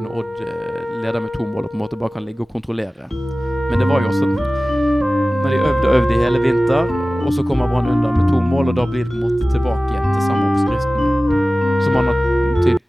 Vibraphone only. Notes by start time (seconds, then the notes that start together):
3.10 E4
3.74 C4
4.06 D4
4.38 E4
4.69 D4
5.31 C4
5.63 E4
5.95 F4
6.26 F4
6.89 C4
7.21 D4
7.52 E4
7.84 D4
8.46 C4
8.79 E4
9.10 F4
9.41 E4
10.04 C4
10.35 D4
10.67 E4
10.98 D4
11.61 C4
11.92 E4
12.24 F4
12.55 F4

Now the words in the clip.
inn når Odd eh, leder med to mål og på en måte bare kan ligge og kontrollere. Men det var jo også Når de øvde og øvde i hele vinter, og så kommer Brann under med to mål, og da blir det på en måte tilbake igjen til samme oppskriften som han har tydd